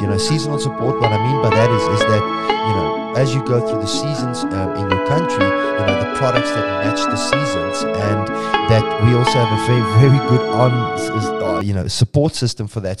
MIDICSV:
0, 0, Header, 1, 5, 480
1, 0, Start_track
1, 0, Key_signature, 3, "major"
1, 0, Tempo, 967742
1, 29, Time_signature, 4, 2, 24, 8
1, 5760, End_track
2, 0, Start_track
2, 0, Title_t, "Analog synth pad"
2, 0, Program_c, 0, 89
2, 0, Note_on_c, 0, 80, 60
2, 28, Note_on_c, 0, 69, 61
2, 28, Note_on_c, 0, 76, 58
2, 29, Note_on_c, 0, 85, 76
2, 1929, Note_off_c, 0, 69, 0
2, 1930, Note_off_c, 0, 85, 0
2, 1931, Note_off_c, 0, 80, 0
2, 1950, Note_on_c, 0, 71, 60
2, 1952, Note_on_c, 0, 80, 58
2, 2907, Note_on_c, 0, 88, 75
2, 3850, Note_off_c, 0, 71, 0
2, 3851, Note_off_c, 0, 80, 0
2, 3859, Note_off_c, 0, 88, 0
2, 3869, Note_on_c, 0, 57, 61
2, 3869, Note_on_c, 0, 85, 77
2, 3870, Note_on_c, 0, 80, 57
2, 4820, Note_off_c, 0, 80, 0
2, 4831, Note_on_c, 0, 78, 58
2, 5760, Note_off_c, 0, 57, 0
2, 5760, Note_off_c, 0, 76, 0
2, 5760, Note_off_c, 0, 78, 0
2, 5760, Note_off_c, 0, 85, 0
2, 5760, End_track
3, 0, Start_track
3, 0, Title_t, "Clean electric guitar"
3, 0, Program_c, 1, 27
3, 516, Note_on_c, 1, 69, 55
3, 751, Note_off_c, 1, 69, 0
3, 753, Note_on_c, 1, 71, 63
3, 994, Note_off_c, 1, 71, 0
3, 996, Note_on_c, 1, 73, 82
3, 1060, Note_off_c, 1, 73, 0
3, 1238, Note_on_c, 1, 69, 58
3, 1694, Note_off_c, 1, 69, 0
3, 2439, Note_on_c, 1, 71, 65
3, 2681, Note_off_c, 1, 71, 0
3, 2683, Note_on_c, 1, 73, 69
3, 2915, Note_off_c, 1, 73, 0
3, 2917, Note_on_c, 1, 74, 81
3, 2981, Note_off_c, 1, 74, 0
3, 3157, Note_on_c, 1, 74, 75
3, 3613, Note_off_c, 1, 74, 0
3, 3634, Note_on_c, 1, 73, 81
3, 4234, Note_off_c, 1, 73, 0
3, 4236, Note_on_c, 1, 68, 72
3, 4573, Note_off_c, 1, 68, 0
3, 4598, Note_on_c, 1, 69, 55
3, 5294, Note_off_c, 1, 69, 0
3, 5760, End_track
4, 0, Start_track
4, 0, Title_t, "Felt piano"
4, 0, Program_c, 2, 0
4, 0, Control_c, 2, 64, 127
4, 31, Note_on_c, 2, 57, 55
4, 36, Control_c, 2, 64, 0
4, 117, Control_c, 2, 64, 127
4, 152, Note_on_c, 2, 64, 40
4, 259, Note_off_c, 2, 57, 0
4, 267, Note_on_c, 2, 57, 45
4, 383, Note_off_c, 2, 64, 0
4, 390, Note_on_c, 2, 64, 36
4, 502, Note_off_c, 2, 57, 0
4, 510, Note_on_c, 2, 57, 42
4, 623, Note_off_c, 2, 64, 0
4, 630, Note_on_c, 2, 64, 35
4, 741, Note_off_c, 2, 57, 0
4, 748, Note_on_c, 2, 57, 42
4, 863, Note_off_c, 2, 64, 0
4, 871, Note_on_c, 2, 64, 37
4, 982, Note_off_c, 2, 57, 0
4, 990, Note_on_c, 2, 57, 56
4, 1105, Note_off_c, 2, 64, 0
4, 1112, Note_on_c, 2, 64, 39
4, 1224, Note_off_c, 2, 57, 0
4, 1232, Note_on_c, 2, 57, 45
4, 1344, Note_off_c, 2, 64, 0
4, 1351, Note_on_c, 2, 64, 38
4, 1464, Note_off_c, 2, 57, 0
4, 1471, Note_on_c, 2, 57, 42
4, 1586, Note_off_c, 2, 64, 0
4, 1593, Note_on_c, 2, 64, 38
4, 1705, Note_off_c, 2, 57, 0
4, 1713, Note_on_c, 2, 57, 44
4, 1826, Note_off_c, 2, 64, 0
4, 1833, Note_on_c, 2, 64, 43
4, 1944, Note_off_c, 2, 57, 0
4, 1948, Note_off_c, 2, 64, 0
4, 1950, Note_on_c, 2, 52, 49
4, 1956, Control_c, 2, 64, 0
4, 2041, Control_c, 2, 64, 127
4, 2071, Note_on_c, 2, 59, 39
4, 2190, Note_on_c, 2, 62, 47
4, 2313, Note_on_c, 2, 68, 42
4, 2423, Note_off_c, 2, 62, 0
4, 2431, Note_on_c, 2, 62, 46
4, 2546, Note_off_c, 2, 59, 0
4, 2553, Note_on_c, 2, 59, 37
4, 2665, Note_off_c, 2, 62, 0
4, 2672, Note_on_c, 2, 62, 47
4, 2788, Note_off_c, 2, 68, 0
4, 2795, Note_on_c, 2, 68, 43
4, 2906, Note_off_c, 2, 59, 0
4, 2913, Note_on_c, 2, 59, 58
4, 3026, Note_off_c, 2, 68, 0
4, 3033, Note_on_c, 2, 68, 40
4, 3145, Note_off_c, 2, 62, 0
4, 3152, Note_on_c, 2, 62, 52
4, 3262, Note_off_c, 2, 68, 0
4, 3270, Note_on_c, 2, 68, 38
4, 3381, Note_off_c, 2, 62, 0
4, 3388, Note_on_c, 2, 62, 45
4, 3501, Note_off_c, 2, 59, 0
4, 3509, Note_on_c, 2, 59, 45
4, 3623, Note_off_c, 2, 62, 0
4, 3630, Note_on_c, 2, 62, 50
4, 3743, Note_off_c, 2, 68, 0
4, 3750, Note_on_c, 2, 68, 43
4, 3850, Note_off_c, 2, 52, 0
4, 3858, Note_off_c, 2, 59, 0
4, 3863, Note_off_c, 2, 62, 0
4, 3866, Note_off_c, 2, 68, 0
4, 3871, Note_on_c, 2, 57, 57
4, 3875, Control_c, 2, 64, 0
4, 3955, Control_c, 2, 64, 127
4, 3989, Note_on_c, 2, 64, 46
4, 4106, Note_off_c, 2, 57, 0
4, 4113, Note_on_c, 2, 57, 47
4, 4227, Note_off_c, 2, 64, 0
4, 4235, Note_on_c, 2, 64, 41
4, 4349, Note_off_c, 2, 57, 0
4, 4356, Note_on_c, 2, 57, 46
4, 4467, Note_off_c, 2, 64, 0
4, 4474, Note_on_c, 2, 64, 36
4, 4590, Note_off_c, 2, 57, 0
4, 4597, Note_on_c, 2, 57, 47
4, 4710, Note_off_c, 2, 64, 0
4, 4718, Note_on_c, 2, 64, 45
4, 4829, Note_off_c, 2, 57, 0
4, 4836, Note_on_c, 2, 57, 58
4, 4951, Note_off_c, 2, 64, 0
4, 4959, Note_on_c, 2, 64, 42
4, 5069, Note_off_c, 2, 57, 0
4, 5077, Note_on_c, 2, 57, 53
4, 5190, Note_off_c, 2, 64, 0
4, 5197, Note_on_c, 2, 64, 42
4, 5309, Note_off_c, 2, 57, 0
4, 5317, Note_on_c, 2, 57, 47
4, 5431, Note_off_c, 2, 64, 0
4, 5438, Note_on_c, 2, 64, 41
4, 5556, Note_off_c, 2, 57, 0
4, 5563, Note_on_c, 2, 57, 50
4, 5676, Note_off_c, 2, 64, 0
4, 5683, Note_on_c, 2, 64, 48
4, 5760, Note_off_c, 2, 57, 0
4, 5760, Note_off_c, 2, 64, 0
4, 5760, End_track
5, 0, Start_track
5, 0, Title_t, "Sub bass"
5, 0, Program_c, 3, 38
5, 30, Note_on_c, 3, 33, 83
5, 370, Note_off_c, 3, 33, 0
5, 389, Note_on_c, 3, 35, 88
5, 501, Note_off_c, 3, 35, 0
5, 510, Note_on_c, 3, 33, 91
5, 1210, Note_off_c, 3, 33, 0
5, 1231, Note_on_c, 3, 30, 82
5, 1690, Note_off_c, 3, 30, 0
5, 1709, Note_on_c, 3, 26, 72
5, 1932, Note_off_c, 3, 26, 0
5, 1949, Note_on_c, 3, 28, 96
5, 2289, Note_off_c, 3, 28, 0
5, 2310, Note_on_c, 3, 26, 79
5, 2421, Note_off_c, 3, 26, 0
5, 2432, Note_on_c, 3, 28, 88
5, 3011, Note_off_c, 3, 28, 0
5, 3149, Note_on_c, 3, 28, 85
5, 3849, Note_off_c, 3, 28, 0
5, 3869, Note_on_c, 3, 33, 93
5, 4209, Note_off_c, 3, 33, 0
5, 4230, Note_on_c, 3, 35, 77
5, 4350, Note_on_c, 3, 33, 90
5, 4358, Note_off_c, 3, 35, 0
5, 5050, Note_off_c, 3, 33, 0
5, 5071, Note_on_c, 3, 32, 83
5, 5530, Note_off_c, 3, 32, 0
5, 5551, Note_on_c, 3, 30, 73
5, 5760, Note_off_c, 3, 30, 0
5, 5760, End_track
0, 0, End_of_file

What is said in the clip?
You know, seasonal support. What I mean by that is is that you know as you go through the seasons um, in your country, you know the products that match the seasons, and that we also have a very very good on uh, you know support system for that.